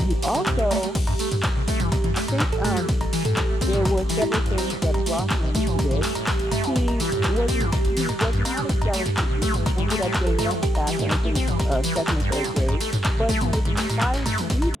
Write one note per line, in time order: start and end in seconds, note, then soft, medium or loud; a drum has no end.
0.00 0.94 G4 medium
0.10 0.14 A1 medium
0.10 closed hi-hat soft
0.22 0.26 A2 medium
0.22 closed hi-hat medium
0.22 open hi-hat loud
0.22 ride medium
0.22 tambourine medium
0.35 0.41 D3 medium
0.35 closed hi-hat medium
0.35 tambourine soft
0.35 cowbell soft
0.46 0.60 C3 medium
0.46 kick loud
0.46 clap loud
0.46 closed hi-hat medium
0.46 mid tom medium
0.46 ride medium
0.46 tambourine soft
0.59 0.63 A3 medium
0.59 closed hi-hat soft
0.71 0.78 A3 loud
0.71 closed hi-hat medium
0.71 open hi-hat medium
0.71 ride medium
0.71 tambourine medium
0.71 cowbell medium
0.83 0.87 A3 medium
0.83 closed hi-hat medium
0.83 tambourine soft
0.95 0.99 A2 medium
0.95 14.75 G4 medium
0.95 kick loud
0.95 closed hi-hat medium
0.95 crash medium
0.95 ride medium
0.95 tambourine soft
1.07 1.14 G2 loud
1.07 closed hi-hat soft
1.07 cowbell medium
1.19 1.29 A3 medium
1.19 closed hi-hat medium
1.19 open hi-hat loud
1.19 ride medium
1.19 tambourine medium
1.31 1.35 A2 medium
1.31 closed hi-hat medium
1.31 mid tom medium
1.31 tambourine soft
1.43 1.48 A2 medium
1.43 kick loud
1.43 snare loud
1.43 clap loud
1.43 closed hi-hat loud
1.43 closed hi-hat medium
1.43 ride medium
1.43 tambourine soft
1.43 cowbell soft
1.56 1.62 C3 medium
1.68 1.81 A3 loud
1.68 kick medium
1.68 closed hi-hat medium
1.68 open hi-hat loud
1.68 ride medium
1.68 tambourine medium
1.80 1.90 E3 medium
1.80 closed hi-hat medium
1.80 mid tom loud
1.80 tambourine soft
1.92 1.96 C3 medium
1.92 kick loud
1.92 closed hi-hat medium
1.92 ride medium
1.92 tambourine soft
1.92 cowbell medium
2.04 2.11 E3 medium
2.04 closed hi-hat soft
2.04 mid tom medium
2.16 2.26 A3 medium
2.16 clap medium
2.16 closed hi-hat medium
2.16 open hi-hat loud
2.16 ride medium
2.16 tambourine medium
2.28 2.42 A2 medium
2.28 closed hi-hat medium
2.28 tambourine soft
2.28 cowbell soft
2.40 2.44 C3 medium
2.40 kick loud
2.40 snare loud
2.40 clap loud
2.40 closed hi-hat medium
2.40 ride medium
2.40 tambourine soft
2.52 2.62 A1 medium
2.52 2.60 A4 medium
2.52 closed hi-hat soft
2.64 2.78 A3 loud
2.64 2.72 A4 medium
2.64 closed hi-hat medium
2.64 mid tom medium
2.64 open hi-hat medium
2.64 ride medium
2.64 tambourine medium
2.64 cowbell medium
2.77 2.86 E3 medium
2.77 closed hi-hat medium
2.77 tambourine soft
2.89 2.93 C3 medium
2.89 kick loud
2.89 closed hi-hat medium
2.89 ride medium
2.89 tambourine soft
3.01 3.05 A1 medium
3.01 closed hi-hat soft
3.01 cowbell medium
3.13 3.23 E3 loud
3.13 closed hi-hat medium
3.13 open hi-hat loud
3.13 ride medium
3.13 tambourine medium
3.25 3.38 A2 medium
3.25 3.42 A4 medium
3.25 closed hi-hat medium
3.25 mid tom medium
3.25 tambourine soft
3.36 3.41 C3 medium
3.36 kick loud
3.36 snare loud
3.36 clap loud
3.36 closed hi-hat medium
3.36 ride medium
3.36 tambourine soft
3.36 cowbell soft
3.49 3.56 A3 medium
3.61 3.75 C4 medium
3.61 kick medium
3.61 closed hi-hat medium
3.61 open hi-hat medium
3.61 ride medium
3.61 tambourine medium
3.73 3.83 E3 medium
3.73 closed hi-hat medium
3.73 mid tom loud
3.73 tambourine soft
3.85 3.89 C3 medium
3.85 kick loud
3.85 closed hi-hat medium
3.85 closed hi-hat loud
3.85 ride medium
3.85 tambourine soft
3.85 cowbell medium
3.97 4.02 A1 medium
3.97 closed hi-hat soft
4.09 4.20 E3 loud
4.09 closed hi-hat medium
4.09 open hi-hat loud
4.09 ride medium
4.09 tambourine medium
4.22 4.26 A2 medium
4.22 4.89 E4 medium
4.22 closed hi-hat medium
4.22 tambourine soft
4.22 cowbell soft
4.33 4.38 A2 loud
4.33 kick loud
4.33 snare loud
4.33 clap loud
4.33 closed hi-hat medium
4.33 ride medium
4.33 tambourine soft
4.46 4.56 G2 loud
4.46 closed hi-hat soft
4.58 4.72 C4 medium
4.58 closed hi-hat medium
4.58 open hi-hat medium
4.58 ride medium
4.58 tambourine medium
4.58 cowbell medium
4.70 4.77 A2 medium
4.70 closed hi-hat medium
4.70 tambourine soft
4.82 4.86 A2 medium
4.82 kick loud
4.82 closed hi-hat medium
4.82 ride medium
4.82 tambourine soft
4.94 5.01 G2 loud
4.94 closed hi-hat soft
4.94 cowbell medium
5.06 5.16 A3 medium
5.06 closed hi-hat medium
5.06 open hi-hat loud
5.06 ride medium
5.06 tambourine medium
5.18 5.23 A2 medium
5.18 closed hi-hat medium
5.18 mid tom medium
5.18 tambourine soft
5.30 5.35 A2 medium
5.30 kick loud
5.30 snare loud
5.30 clap loud
5.30 closed hi-hat medium
5.30 ride medium
5.30 tambourine soft
5.30 cowbell soft
5.43 5.49 C3 medium
5.54 5.68 A3 loud
5.54 kick medium
5.54 closed hi-hat medium
5.54 open hi-hat loud
5.54 ride medium
5.54 tambourine medium
5.67 5.77 E3 medium
5.67 closed hi-hat soft
5.67 mid tom loud
5.67 tambourine soft
5.79 5.83 C3 medium
5.79 kick loud
5.79 closed hi-hat medium
5.79 ride medium
5.79 tambourine soft
5.79 cowbell medium
5.91 5.98 E3 medium
5.91 closed hi-hat soft
5.91 mid tom loud
6.03 6.13 A3 medium
6.03 clap medium
6.03 closed hi-hat medium
6.03 open hi-hat loud
6.03 ride medium
6.03 tambourine medium
6.15 6.29 A2 medium
6.15 closed hi-hat medium
6.15 tambourine soft
6.15 cowbell soft
6.27 6.31 C3 medium
6.27 kick loud
6.27 snare loud
6.27 clap loud
6.27 closed hi-hat medium
6.27 ride medium
6.27 tambourine soft
6.39 6.49 A1 medium
6.39 closed hi-hat soft
6.51 6.65 A3 loud
6.51 closed hi-hat medium
6.51 mid tom medium
6.51 open hi-hat loud
6.51 ride medium
6.51 tambourine medium
6.51 cowbell medium
6.64 6.74 E3 medium
6.64 closed hi-hat medium
6.64 tambourine soft
6.75 6.80 C3 medium
6.75 kick loud
6.75 closed hi-hat medium
6.75 ride medium
6.75 tambourine soft
6.88 6.92 A1 medium
6.88 closed hi-hat soft
6.88 cowbell medium
7.00 7.10 E3 loud
7.00 closed hi-hat medium
7.00 open hi-hat loud
7.00 ride medium
7.00 tambourine medium
7.12 7.26 A2 medium
7.12 closed hi-hat medium
7.12 mid tom medium
7.12 tambourine soft
7.23 7.28 C3 medium
7.23 kick loud
7.23 snare loud
7.23 clap loud
7.23 closed hi-hat medium
7.23 ride medium
7.23 tambourine soft
7.23 cowbell soft
7.36 7.43 A3 medium
7.36 closed hi-hat soft
7.48 7.62 C4 medium
7.48 kick medium
7.48 closed hi-hat medium
7.48 open hi-hat loud
7.48 ride medium
7.48 tambourine medium
7.61 7.70 E3 medium
7.61 closed hi-hat soft
7.61 mid tom medium
7.61 tambourine soft
7.72 7.77 C3 medium
7.72 kick loud
7.72 closed hi-hat medium
7.72 ride medium
7.72 tambourine soft
7.72 cowbell medium
7.84 7.89 A1 medium
7.84 closed hi-hat soft
7.96 8.07 E3 loud
7.96 closed hi-hat medium
7.96 open hi-hat loud
7.96 ride medium
7.96 tambourine medium
8.09 8.13 A2 medium
8.09 closed hi-hat soft
8.09 tambourine soft
8.09 cowbell soft
8.20 8.25 A2 loud
8.20 kick loud
8.20 snare loud
8.20 clap loud
8.20 closed hi-hat medium
8.20 ride medium
8.20 tambourine soft
8.33 8.43 G2 loud
8.33 closed hi-hat soft
8.45 8.59 C4 medium
8.45 closed hi-hat medium
8.45 open hi-hat medium
8.45 ride medium
8.45 tambourine medium
8.45 cowbell medium
8.57 8.64 A2 medium
8.57 closed hi-hat soft
8.57 tambourine soft
8.69 8.73 A2 medium
8.69 kick loud
8.69 closed hi-hat medium
8.69 ride medium
8.69 tambourine soft
8.81 8.88 G2 loud
8.81 closed hi-hat soft
8.81 cowbell medium
8.93 9.04 A3 medium
8.93 closed hi-hat medium
8.93 open hi-hat loud
8.93 ride medium
8.93 tambourine medium
9.06 9.10 A2 medium
9.06 closed hi-hat medium
9.06 mid tom medium
9.06 tambourine soft
9.17 9.22 A2 medium
9.17 kick loud
9.17 snare loud
9.17 clap loud
9.17 closed hi-hat medium
9.17 ride medium
9.17 tambourine soft
9.17 cowbell soft
9.30 9.36 C3 medium
9.42 9.55 A3 loud
9.42 kick medium
9.42 closed hi-hat medium
9.42 open hi-hat medium
9.42 ride medium
9.42 tambourine medium
9.54 9.64 E3 medium
9.54 closed hi-hat medium
9.54 mid tom medium
9.54 tambourine soft
9.66 9.70 C3 medium
9.66 kick loud
9.66 closed hi-hat medium
9.66 ride medium
9.66 tambourine soft
9.66 cowbell medium
9.78 9.85 E3 medium
9.78 closed hi-hat soft
9.78 mid tom medium
9.90 10.00 A3 medium
9.90 clap medium
9.90 closed hi-hat medium
9.90 open hi-hat loud
9.90 ride medium
9.90 tambourine medium
10.02 10.16 A2 medium
10.02 closed hi-hat medium
10.02 tambourine soft
10.02 cowbell soft
10.14 10.18 C3 medium
10.14 kick loud
10.14 snare loud
10.14 clap loud
10.14 closed hi-hat medium
10.14 ride medium
10.14 tambourine soft
10.26 10.36 A1 medium
10.26 10.34 A4 medium
10.26 closed hi-hat soft
10.39 10.52 A3 loud
10.39 10.46 A4 medium
10.39 closed hi-hat medium
10.39 mid tom medium
10.39 open hi-hat medium
10.39 ride medium
10.39 tambourine medium
10.39 cowbell medium
10.51 10.61 E3 medium
10.51 closed hi-hat medium
10.51 tambourine soft
10.62 10.67 C3 medium
10.62 10.99 G4 medium
10.62 kick loud
10.62 closed hi-hat loud
10.62 closed hi-hat medium
10.62 ride medium
10.62 tambourine soft
10.75 10.79 A1 medium
10.75 closed hi-hat soft
10.75 cowbell medium
10.87 10.97 E3 loud
10.87 closed hi-hat medium
10.87 open hi-hat loud
10.87 ride medium
10.87 tambourine medium
10.99 11.13 A2 medium
10.99 closed hi-hat medium
10.99 mid tom medium
10.99 tambourine soft
11.11 11.15 C3 medium
11.11 kick loud
11.11 snare loud
11.11 clap loud
11.11 closed hi-hat medium
11.11 ride medium
11.11 tambourine soft
11.11 cowbell soft
11.23 11.30 A3 medium
11.35 11.49 C4 medium
11.35 kick medium
11.35 closed hi-hat medium
11.35 open hi-hat medium
11.35 ride medium
11.35 tambourine medium
11.47 11.57 E3 medium
11.47 closed hi-hat soft
11.47 mid tom medium
11.47 tambourine soft
11.59 11.64 C3 medium
11.59 kick loud
11.59 closed hi-hat medium
11.59 ride medium
11.59 tambourine soft
11.59 cowbell medium
11.71 11.76 A1 medium
11.71 closed hi-hat soft
11.83 11.94 E3 loud
11.83 closed hi-hat medium
11.83 open hi-hat loud
11.83 ride medium
11.83 tambourine medium
11.96 12.00 A2 medium
11.96 closed hi-hat medium
11.96 tambourine soft
11.96 cowbell soft
12.07 12.12 A2 loud
12.07 kick loud
12.07 snare loud
12.07 clap loud
12.07 closed hi-hat medium
12.07 ride medium
12.07 tambourine soft
12.20 12.30 G2 loud
12.20 closed hi-hat soft
12.32 12.46 C4 medium
12.32 closed hi-hat medium
12.32 open hi-hat medium
12.32 ride medium
12.32 tambourine medium
12.32 cowbell medium
12.44 12.51 A2 medium
12.44 closed hi-hat medium
12.44 tambourine soft
12.56 12.60 A2 medium
12.56 kick loud
12.56 closed hi-hat medium
12.56 ride medium
12.56 tambourine soft
12.69 12.75 G2 loud
12.69 closed hi-hat soft
12.69 cowbell medium
12.80 12.91 A3 medium
12.80 closed hi-hat medium
12.80 open hi-hat loud
12.80 ride medium
12.80 tambourine medium
12.93 12.97 A2 medium
12.93 closed hi-hat medium
12.93 mid tom medium
12.93 tambourine soft
13.04 13.09 A2 medium
13.04 kick loud
13.04 snare loud
13.04 clap loud
13.04 closed hi-hat medium
13.04 ride medium
13.04 tambourine soft
13.04 cowbell soft
13.17 13.24 C3 medium
13.29 13.43 A3 loud
13.29 kick medium
13.29 closed hi-hat medium
13.29 open hi-hat medium
13.29 ride medium
13.29 tambourine medium
13.41 13.51 E3 medium
13.41 closed hi-hat medium
13.41 mid tom medium
13.41 tambourine soft
13.53 13.57 C3 medium
13.53 kick loud
13.53 closed hi-hat loud
13.53 closed hi-hat medium
13.53 ride medium
13.53 tambourine soft
13.53 cowbell medium
13.65 13.72 E3 medium
13.65 closed hi-hat soft
13.65 mid tom medium
13.77 13.87 A3 medium
13.77 snare loud
13.77 clap medium
13.77 closed hi-hat medium
13.77 open hi-hat loud
13.77 ride medium
13.77 tambourine medium
13.90 14.03 A2 medium
13.90 closed hi-hat medium
13.90 closed hi-hat soft
13.90 tambourine soft
13.90 cowbell soft
14.01 14.06 C3 medium
14.01 kick loud
14.01 clap loud
14.01 closed hi-hat medium
14.01 ride medium
14.01 tambourine soft
14.14 14.24 A1 medium
14.14 snare loud
14.14 closed hi-hat soft
14.14 closed hi-hat medium
14.26 14.39 A3 loud
14.26 closed hi-hat soft
14.26 mid tom medium
14.26 open hi-hat medium
14.26 ride medium
14.26 tambourine medium
14.26 cowbell medium
14.38 14.48 E3 medium
14.38 closed hi-hat medium
14.38 tambourine soft
14.50 14.54 C3 medium
14.50 kick loud
14.50 closed hi-hat medium
14.50 ride medium
14.50 tambourine soft
14.62 14.66 A1 medium
14.62 closed hi-hat soft
14.62 cowbell medium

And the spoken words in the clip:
he also, I think, um, there were several things that brought him to this he wasn't he was not a stellar student. He ended up getting left back, I think, uh, second or third grade. But he was inspired to read